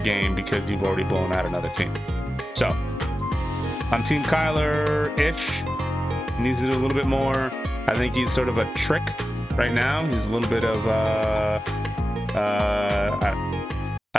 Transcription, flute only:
0.00 0.11 D#5 medium
0.10 0.22 F5 medium
0.23 0.73 F5 medium
0.72 0.84 G#5 medium
0.85 1.13 G#5 loud
1.16 1.48 A#5 loud
1.47 1.79 G#5 medium
1.77 2.41 F5 loud
2.40 2.59 D#5 medium
2.57 2.82 F5 medium
3.01 3.18 G#5 loud
3.20 3.34 C6 loud
3.33 3.65 A#5 loud
3.63 4.58 G#5 loud
4.56 5.07 F5 loud
5.05 5.20 D#5 medium
5.18 5.48 F5 loud
5.49 5.69 G#5 loud
5.67 5.82 C6 loud
5.80 6.12 A#5 loud
6.11 7.05 G#5 loud
7.04 7.54 F5 loud
7.52 7.67 D#5 medium
7.65 7.98 F5 medium
7.96 8.14 G#5 loud
8.14 8.29 C6 loud
8.27 8.60 A#5 loud
8.58 9.24 G#5 loud
9.51 10.01 F5 medium
10.00 10.12 D#5 medium
10.13 10.20 F5 medium
10.44 10.63 G#5 loud
10.61 10.74 C6 medium
10.74 11.07 A#5 loud
11.05 11.67 G#5 loud
11.67 12.56 G#5 loud
12.91 13.07 G#5 loud
13.09 13.21 C6 loud
13.22 13.54 A#5 loud
13.53 13.98 G#5 loud

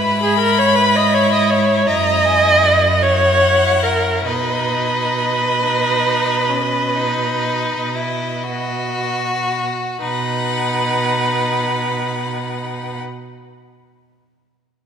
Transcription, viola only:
0.00 0.22 B4 loud
0.23 0.38 G#4 medium
0.39 0.60 A#4 loud
0.59 0.77 C#5 medium
0.76 0.97 B4 loud
0.96 1.16 D#5 loud
1.14 1.32 C#5 loud
1.32 1.51 D#5 loud
1.50 1.88 C#5 medium
1.87 3.03 D#5 loud
3.02 3.85 C#5 loud
3.83 4.27 A#4 medium
4.25 9.48 B4 medium
10.01 12.99 B4 medium

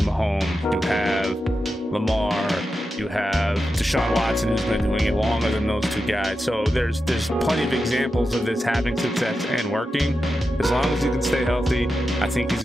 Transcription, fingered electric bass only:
0.00 2.87 D#2 medium
3.33 3.93 D#2 medium
3.97 4.96 A#1 medium
4.99 6.62 C#2 medium
6.66 9.54 D#2 medium
10.00 10.59 D#2 medium
10.64 11.62 A#1 medium
11.66 12.62 C#2 medium

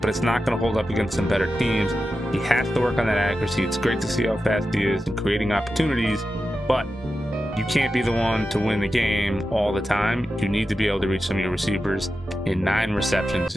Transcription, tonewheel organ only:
0.00 1.10 F3 medium
0.00 1.10 A3 medium
0.00 1.10 C4 medium
0.00 1.13 A4 medium
1.12 3.06 E3 medium
1.12 3.05 A#3 medium
1.12 3.05 C4 medium
1.12 3.06 G4 medium
3.09 5.02 F3 medium
3.09 5.02 A3 medium
3.09 5.03 C4 medium
3.09 5.02 A4 medium
12.98 13.48 G3 medium
12.98 13.48 C4 medium
12.98 13.48 E4 medium

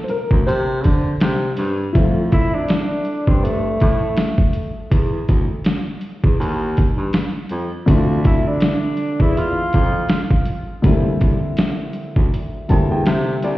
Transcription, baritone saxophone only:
0.31 0.44 D2 medium
0.47 0.87 C3 loud
0.85 1.16 D3 loud
1.21 1.52 C3 loud
1.58 1.89 G2 loud
1.95 2.58 F2 medium
3.27 3.72 G2 medium
3.82 4.12 A2 medium
4.91 5.23 E2 medium
5.29 5.46 D2 medium
6.24 6.37 E2 medium
6.40 6.89 D#2 loud
6.97 7.11 G2 medium
7.51 7.69 F2 loud
7.88 8.50 D2 loud
9.20 9.65 E2 medium
9.74 10.05 F2 medium
10.84 11.15 C2 medium
11.21 11.39 C2 medium
12.16 12.30 D2 medium
12.70 12.88 C2 medium
12.90 13.04 E2 medium
13.06 13.38 C3 loud
13.43 13.57 C2 medium

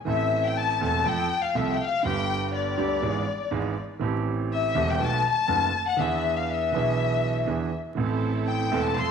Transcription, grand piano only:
0.05 0.77 A1 medium
0.05 0.77 A2 medium
0.05 0.76 E3 medium
0.05 0.77 A3 medium
0.05 0.78 C4 medium
0.09 0.78 A4 medium
0.81 1.02 E1 medium
0.81 1.02 E2 medium
0.81 1.01 E3 medium
0.81 1.01 A3 medium
0.81 1.01 C4 medium
0.81 1.02 A4 medium
1.06 1.27 F2 medium
1.06 1.26 F3 medium
1.06 1.26 A3 medium
1.06 1.26 C4 medium
1.06 1.26 A4 medium
1.55 1.76 C2 medium
1.55 1.75 C3 medium
1.55 1.75 F3 medium
1.55 1.76 A3 medium
1.55 1.76 C4 medium
1.55 1.76 A4 medium
2.03 2.75 G1 medium
2.03 2.75 G2 medium
2.03 2.74 D3 medium
2.03 2.74 G3 medium
2.03 2.75 B3 medium
2.07 2.76 G4 medium
2.78 2.99 D2 medium
2.78 2.99 D3 medium
2.78 2.99 G3 medium
2.78 2.99 B3 medium
2.78 2.99 G4 medium
3.02 3.23 G#1 medium
3.02 3.23 G#2 medium
3.02 3.23 E3 medium
3.02 3.23 G#3 medium
3.02 3.23 B3 medium
3.02 3.24 G#4 medium
3.51 3.73 G#1 medium
3.51 3.72 G#2 medium
3.51 3.72 E3 medium
3.51 3.73 G#3 medium
3.51 3.72 B3 medium
3.51 3.73 G#4 medium
3.99 4.71 A1 medium
3.99 4.71 A2 medium
3.99 4.71 E3 medium
3.99 4.71 A3 medium
3.99 4.72 C4 medium
3.99 4.73 G4 medium
4.75 4.96 E1 medium
4.75 4.96 E2 medium
4.75 4.96 E3 medium
4.75 4.96 A3 medium
4.75 4.96 C4 medium
4.75 4.96 G4 medium
4.99 5.21 B1 medium
4.99 5.21 B2 medium
4.99 5.20 D#3 medium
4.99 5.20 A3 medium
4.99 5.21 B3 medium
4.99 5.21 F#4 medium
5.48 5.70 F#1 medium
5.48 5.70 F#2 medium
5.48 5.70 D#3 medium
5.48 5.70 A3 medium
5.48 5.70 B3 medium
5.48 5.70 F#4 medium
5.98 6.70 E2 medium
5.98 6.70 E3 medium
5.98 6.69 B3 medium
5.98 6.70 D4 medium
5.98 6.71 G#4 medium
6.72 7.45 B1 medium
6.72 7.45 B2 medium
6.72 7.44 E3 medium
6.72 7.45 B3 medium
6.72 7.45 D4 medium
6.72 7.46 G#4 medium
7.47 7.69 E2 medium
7.47 7.69 E3 medium
7.47 7.69 B3 medium
7.47 7.69 D4 medium
7.47 7.69 G#4 medium
7.95 8.68 A1 medium
7.95 8.68 A2 medium
7.95 8.67 E3 medium
7.95 8.68 A3 medium
7.95 8.69 C4 medium
7.99 8.69 A4 medium
8.71 8.93 E1 medium
8.71 8.93 E2 medium
8.71 8.93 E3 medium
8.71 8.93 A3 medium
8.71 8.93 C4 medium
8.71 8.93 A4 medium
8.96 9.10 F2 medium
8.96 9.10 F3 medium
8.96 9.10 A3 medium
8.96 9.10 C4 medium
8.96 9.10 A4 medium

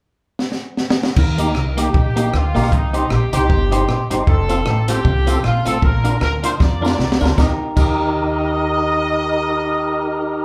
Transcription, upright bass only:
1.17 1.55 D#2 loud
1.55 1.89 C2 medium
1.94 2.27 A#1 loud
2.33 2.52 D2 medium
2.55 2.72 A#1 medium
2.72 3.05 C2 loud
3.11 3.30 A#1 medium
3.33 3.47 C2 loud
3.50 3.83 G1 loud
3.89 4.08 A#1 medium
4.11 4.25 G1 medium
4.27 4.60 F1 loud
4.67 4.99 A1 loud
5.05 5.38 C2 medium
5.44 5.63 A#1 medium
5.67 5.80 A1 medium
5.83 6.15 A#1 medium
6.21 6.54 D2 medium
6.60 6.93 F2 loud
6.99 7.18 C2 medium
7.21 7.35 D2 medium
7.38 7.50 D#2 medium
7.77 10.44 D#2 medium

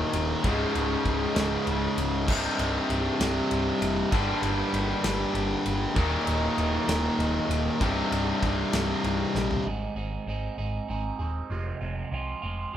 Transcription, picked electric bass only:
0.14 0.33 D#1 loud
0.44 0.63 C#1 medium
0.75 0.94 C#1 medium
1.06 1.25 C#1 medium
1.36 1.55 C#1 loud
1.67 1.86 C#1 medium
1.97 2.28 C#1 medium
2.28 2.47 C1 loud
2.59 2.78 C1 medium
2.90 3.09 C1 loud
3.20 3.39 C1 loud
3.51 3.70 C1 medium
3.82 4.01 F1 loud
4.12 4.31 G1 medium
4.42 4.61 G1 medium
4.73 4.92 G1 medium
5.04 5.23 G1 loud
5.34 5.54 G1 medium
5.66 5.85 G1 medium
5.96 6.15 D#1 loud
6.27 6.46 D#1 medium
6.58 6.77 D#1 medium
6.88 7.07 D#1 loud
7.18 7.38 D#1 loud
7.49 7.68 D#1 loud
7.81 8.00 C1 loud
8.11 8.30 C1 medium
8.43 8.61 C1 loud
8.73 8.92 C1 loud
9.04 9.23 C1 medium
9.35 9.54 A#1 medium
9.65 9.86 G#1 medium
9.95 10.16 G#1 medium
10.26 10.47 G#1 medium
10.58 10.78 G#1 medium
10.89 11.09 G#1 medium
11.19 11.40 D#1 medium
11.50 11.71 F1 medium
11.81 12.02 F1 medium
12.12 12.33 C2 medium
12.43 12.64 F1 medium

